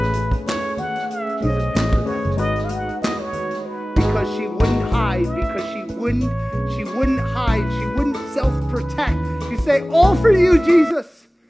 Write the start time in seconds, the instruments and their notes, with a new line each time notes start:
Already playing: fingered electric bass A1, tine electric piano A3 C#4 G#4 B4, analog synth pad A3 C#4 G#4, muted trumpet B4
0.00 snare, closed hi-hat, muted conga
0.13 closed hi-hat, high conga
0.31 kick, closed hi-hat
0.46 muted trumpet C#5, snare, clap, closed hi-hat, high conga
0.65 muted conga
0.77 muted trumpet F#5, closed hi-hat, high conga, low conga
0.96 snare, closed hi-hat
1.10 muted trumpet E5, closed hi-hat
1.27 closed hi-hat, muted conga
1.41 fingered electric bass B1, tine electric piano A3 C#4 G#4 C5, muted trumpet D#5, closed hi-hat, high conga
1.50 tine electric piano C#5
1.59 closed hi-hat
1.74 fingered electric bass A1, snare, clap, closed hi-hat, muted conga
1.91 kick, high conga
2.05 tine electric piano A3 C#4 G#4 B4, muted trumpet C#5, open hi-hat, low conga
2.23 fingered electric bass F#1, closed hi-hat, low conga
2.37 fingered electric bass G#1, tine electric piano G#3 D#4 F#4 B4, analog synth pad D#4 F#4 B4, muted trumpet D#5, closed hi-hat, muted conga
2.56 snare, closed hi-hat, muted conga
2.65 muted trumpet F5
2.69 muted trumpet F#5, closed hi-hat, high conga
2.89 closed hi-hat
3.02 muted trumpet D#5, snare, clap, closed hi-hat, muted conga, high conga
3.20 muted trumpet C#5, muted conga
3.33 closed hi-hat, high conga, low conga
3.51 snare, closed hi-hat
3.66 muted trumpet B4
3.96 fingered electric bass G#1, tine electric piano G#3 D#4 F#4, kick, snare, crash
4.05 tine electric piano G#4
4.60 fingered electric bass G#1, tine electric piano G#3 D#4 F#4 B4, kick, snare, crash
4.92 fingered electric bass B1, tine electric piano A3 C#4 E4 A4, kick, closed hi-hat
5.00 tine electric piano B4
5.24 muted trumpet E5, closed hi-hat
5.42 muted fingered electric bass stroke, kick, closed hi-hat
5.58 cross-stick, closed hi-hat
5.76 closed hi-hat
5.88 tine electric piano A3 C#4 E4 B4, muted fingered electric bass stroke, closed hi-hat
6.06 fingered electric bass G#1, cross-stick, closed hi-hat
6.21 fingered electric bass A1, muted trumpet C#5, closed hi-hat
6.39 closed hi-hat
6.52 fingered electric bass B1, tine electric piano A3 C4 G#4 B4, closed hi-hat
6.59 tine electric piano C#4
6.70 closed hi-hat
6.85 muted trumpet C#5, cross-stick, closed hi-hat
7.03 kick
7.17 fingered electric bass A1, closed hi-hat
7.35 closed hi-hat
7.47 fingered electric bass B1, tine electric piano A3 C#4 E4 B4, muted trumpet B4, kick, closed hi-hat
7.66 cross-stick, closed hi-hat
7.80 closed hi-hat
7.98 muted fingered electric bass stroke, kick, closed hi-hat
8.12 muted trumpet A4, cross-stick, closed hi-hat
8.32 closed hi-hat
8.42 fingered electric bass C#2, tine electric piano E3 C#4 D#4 B4, muted trumpet G#4, kick, closed hi-hat
8.61 muted trumpet G#4, closed hi-hat
8.76 muted trumpet B4, closed hi-hat
8.94 closed hi-hat
9.07 fingered electric bass D#2, tine electric piano C#4 D#4 E4 B4, kick, closed hi-hat
9.25 closed hi-hat
9.40 cross-stick, closed hi-hat
9.58 kick, closed hi-hat
9.71 tine electric piano E3 C#4 D#4 G#4, closed hi-hat
9.90 closed hi-hat
10.02 fingered electric bass B1, tine electric piano A3 C#4 E4 B4, kick, closed hi-hat
10.22 closed hi-hat
10.35 muted trumpet E5, closed hi-hat
10.53 muted fingered electric bass stroke, kick, closed hi-hat
10.68 cross-stick, closed hi-hat